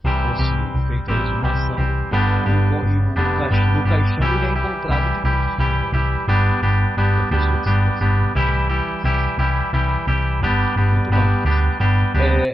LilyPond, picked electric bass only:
\new Staff \with { instrumentName = "Picked electric bass" } { \clef bass \time 6/8 \key c \major \tempo 4. = 58 c,8 c,8 c,8 a,,8 c,8 c,8 | g,,8 g,,8 g,,8 f,,8 g,,8 g,,8 | c,4 c,8 c,8 c,8 c,8 | g,,8 g,,8 g,,8 d,8 g,,8 g,,8 |
c,4 c,8 c,8 c,8 c,8 | g,,8 g,,8 g,,8 d,8 g,,8 d,8 | }